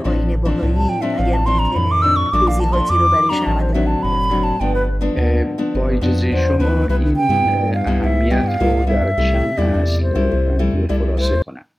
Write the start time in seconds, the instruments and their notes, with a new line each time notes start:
0.04 sub bass A1, nylon-string guitar A2 F3 C4 D4
0.45 nylon-string guitar F3 C4 D4
0.62 sub bass C2, nylon-string guitar A2
0.77 flute A5
0.89 flute G5
1.01 nylon-string guitar F3 C4 D4, flute E5
1.18 sub bass A1, nylon-string guitar A2, flute F5
1.33 flute A5
1.46 nylon-string guitar F3 C4 D4, flute C6
1.59 flute A#5
1.75 sub bass F2, nylon-string guitar A2, flute B5
1.91 flute D6
2.02 nylon-string guitar F3 C4 D4, flute E6
2.16 flute C#6
2.32 sub bass A#1, nylon-string guitar A#2 F3 A3 D4, flute D6
2.48 flute F5
2.60 flute A5
2.73 nylon-string guitar F3 A3 D4, flute C6
2.89 sub bass F2, nylon-string guitar F2, flute D6
3.29 nylon-string guitar F#3 C4 D4, flute A#5
3.46 sub bass A1, nylon-string guitar A2, flute A5
3.60 flute C5
3.73 nylon-string guitar F#3 C4 D4, flute E5
3.87 flute A5
4.03 sub bass F#1, nylon-string guitar A2, flute B5
4.31 nylon-string guitar F#3 C4 D4
4.44 flute A5
4.60 sub bass G1, nylon-string guitar G2 F3 B3 D4, flute G5
4.75 flute B4
5.01 nylon-string guitar F3 B3 D4
5.17 sub bass D2, nylon-string guitar D3
5.58 nylon-string guitar F3 B3 D4
5.74 sub bass G1, nylon-string guitar G2
6.01 sub bass F2, nylon-string guitar F3 B3 D4
6.31 sub bass E2, nylon-string guitar D3, flute C5
6.59 sub bass D2, nylon-string guitar F3 B3 D4, flute B4
6.89 sub bass C2, nylon-string guitar C3 G3 B3 E4, flute B4
7.16 flute G5
7.29 sub bass G2, nylon-string guitar G3 B3 E4
7.45 sub bass G2, nylon-string guitar G2
7.74 flute F5
7.86 sub bass C2, nylon-string guitar G3 B3 E4
8.03 sub bass C2, nylon-string guitar C3, flute E5
8.30 nylon-string guitar G3 B3 E4, flute G5
8.43 sub bass G2, flute G5
8.48 flute F5
8.60 sub bass C2, nylon-string guitar G2 G3 B3 E4
8.87 nylon-string guitar G3 B3 E4, flute E5
9.01 sub bass G2
9.17 sub bass C2, nylon-string guitar C3 G3 A3 E4
9.57 sub bass E2, nylon-string guitar G3 A3 E4, flute D5
9.74 sub bass E2, nylon-string guitar C3
10.02 flute C5
10.15 sub bass C2, nylon-string guitar G3 A3 E4
10.31 sub bass C2, nylon-string guitar C3
10.59 nylon-string guitar G3 A3 E4
10.73 sub bass E2
10.89 sub bass C2, nylon-string guitar C3 G3 A3 E4, flute D5
11.17 nylon-string guitar G3 A3 E4, flute C5
11.31 sub bass E2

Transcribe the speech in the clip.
آین باهایی اگر ممکنه توضیحاتی رو برای شنوندگانمون بفرمایید. با اجازه شما این اهمیت رو در چند اصل بنده خلاصه کنم.